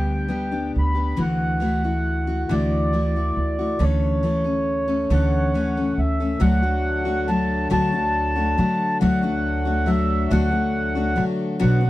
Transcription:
Already playing: upright bass D2, steel-string acoustic guitar D3 G3 B3 D4 G4, accordion G5
0.28 steel-string acoustic guitar G3 B3 D4 G4
0.52 steel-string acoustic guitar B3 D4 G4
0.76 upright bass D2, accordion B5
0.95 steel-string acoustic guitar B3 D4 G4
1.16 upright bass D2, steel-string acoustic guitar D3 E3 A3 E4 F#4
1.21 accordion F#5
1.60 steel-string acoustic guitar E3 A3 E4 F#4
1.84 steel-string acoustic guitar A3 E4 F#4
2.27 steel-string acoustic guitar A3 E4 F#4
2.49 upright bass D2, steel-string acoustic guitar D3 E3 A3 E4 F#4, accordion D5
2.93 steel-string acoustic guitar E3 A3 E4 F#4
3.16 steel-string acoustic guitar A3 E4 F#4
3.36 upright bass D2
3.59 steel-string acoustic guitar A3 E4 F#4
3.79 upright bass D2, steel-string acoustic guitar D3 E3 A3 C#4 A4, accordion C#5
4.23 steel-string acoustic guitar E3 A3 C#4 A4
4.44 steel-string acoustic guitar A3 C#4 A4
4.88 steel-string acoustic guitar A3 C#4 A4
5.10 upright bass D2, steel-string acoustic guitar D3 E3 A3 C#4 A4, accordion F#5
5.54 steel-string acoustic guitar E3 A3 C#4 A4
5.77 steel-string acoustic guitar A3 C#4 A4
5.97 upright bass D2, accordion E5
6.20 steel-string acoustic guitar A3 C#4 A4
6.40 upright bass D2, steel-string acoustic guitar D3 F#3 A3 D4 F#4, harmonium D3 F#3 A3, accordion F#5
6.62 steel-string acoustic guitar A3 D4 F#4
7.05 steel-string acoustic guitar A3 D4 F#4
7.28 steel-string acoustic guitar F#3 A3 D4 F#4, accordion A5
7.70 upright bass D2, steel-string acoustic guitar D3 F#3 A3 D4 F#4, accordion A5
7.92 steel-string acoustic guitar A3 D4 F#4
8.36 steel-string acoustic guitar A3 D4 F#4
8.58 upright bass D3, steel-string acoustic guitar F#3 A3 D4 F#4
9.01 upright bass D2, steel-string acoustic guitar D3 F#3 A3 D4 F#4, accordion F#5
9.23 steel-string acoustic guitar A3 D4 F#4
9.65 steel-string acoustic guitar A3 D4 F#4
9.86 steel-string acoustic guitar F#3 A3 D4 F#4, accordion E5
10.31 upright bass D2, steel-string acoustic guitar D3 F#3 A3 D4 F#4, accordion F#5
10.51 steel-string acoustic guitar A3 D4 F#4
10.95 steel-string acoustic guitar A3 D4 F#4
11.16 upright bass D3, steel-string acoustic guitar F#3 A3 D4 F#4
11.59 upright bass B1, steel-string acoustic guitar B2 F#3 B3 D4 F#4, harmonium B3, accordion F#5
11.81 steel-string acoustic guitar B3 D4 F#4

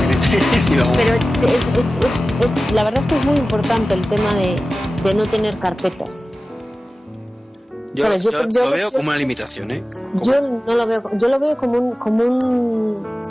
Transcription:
0.00 picked electric bass E1, distorted electric guitar E2 B2
0.13 picked electric bass E1, distorted electric guitar E2 B2, kick
0.26 picked electric bass E1, distorted electric guitar E2 B2, kick
0.40 picked electric bass C2, distorted electric guitar C3 G3, snare, china
0.54 picked electric bass E1, distorted electric guitar E2 B2, kick
0.67 picked electric bass E1, distorted electric guitar E2 B2, kick
0.81 picked electric bass E1, distorted electric guitar E2 B2, kick
0.94 picked electric bass E1, distorted electric guitar E2 B2, kick, china
1.07 picked electric bass E1, distorted electric guitar E2 B2, kick
1.21 picked electric bass E1, distorted electric guitar E2 B2, kick
1.34 picked electric bass E1, distorted electric guitar E2 B2, kick
1.47 picked electric bass B1, distorted electric guitar B2 F#3, snare, china
1.61 picked electric bass E1, distorted electric guitar E2 B2, kick
1.75 picked electric bass E1, distorted electric guitar E2 B2, kick
2.01 picked electric bass A1, distorted electric guitar A2 E3, kick, china
2.15 picked electric bass E1, distorted electric guitar E2 B2, kick
2.29 picked electric bass E1, distorted electric guitar E2 B2, kick
2.42 picked electric bass E1, distorted electric guitar E2 B2, kick
2.55 picked electric bass E1, distorted electric guitar E2 B2, snare, china
2.69 picked electric bass E1, distorted electric guitar E2 B2, kick
2.83 muted distorted electric guitar stroke, muted picked electric bass stroke
2.96 picked electric bass E1, distorted electric guitar E2 B2, kick
3.09 picked electric bass F1, distorted electric guitar F2 C3, kick, china
3.23 picked electric bass E1, distorted electric guitar E2 B2, kick
3.36 picked electric bass E1, distorted electric guitar E2 B2, kick
3.50 picked electric bass E1, distorted electric guitar E2 B2, kick
3.63 picked electric bass E1, distorted electric guitar E2 B2, snare, china
3.77 picked electric bass E1, distorted electric guitar E2 B2, kick
3.90 picked electric bass E1, distorted electric guitar E2 B2, kick
4.04 picked electric bass E1, distorted electric guitar E2 B2, kick
4.17 picked electric bass E1, distorted electric guitar E2 B2, kick, china
4.31 picked electric bass E1, distorted electric guitar E2 B2, kick
4.44 picked electric bass E1, distorted electric guitar E2 B2, kick
4.57 picked electric bass E1, distorted electric guitar E2 B2, kick
4.70 picked electric bass C2, distorted electric guitar C3 G3, snare, china
4.84 picked electric bass E1, distorted electric guitar E2 B2, kick
4.98 picked electric bass E1, distorted electric guitar E2 B2, kick
5.11 picked electric bass E1, distorted electric guitar E2 B2, kick
5.24 picked electric bass E1, distorted electric guitar E2 B2, kick, china
5.39 picked electric bass E1, distorted electric guitar E2 B2, kick
5.52 picked electric bass E1, distorted electric guitar E2 B2, kick
5.66 picked electric bass E1, distorted electric guitar E2 B2, kick
5.79 picked electric bass B1, distorted electric guitar B2 F#3, snare, china
5.92 picked electric bass E1, distorted electric guitar E2 B2, kick
6.06 picked electric bass E1, distorted electric guitar E2 B2, kick
6.33 picked electric bass F1, distorted electric guitar F2 C3 F3, kick, china
6.60 picked electric bass E1, distorted electric guitar E2 B2, kick
6.74 picked electric bass B1, distorted electric guitar B2 F#3, kick
6.87 picked electric bass E1, distorted electric guitar E2 B2 E3, snare, china
7.14 picked electric bass G#1, distorted electric guitar G#2 D#3, kick
7.28 picked electric bass E1, distorted electric guitar E2 B2 E3, kick
7.42 china
7.68 picked electric bass C2, distorted electric guitar C3 G3 C4, kick
7.95 picked electric bass G#1, distorted electric guitar G#2 D#3 G#3, snare, china
8.23 snare
8.35 floor tom

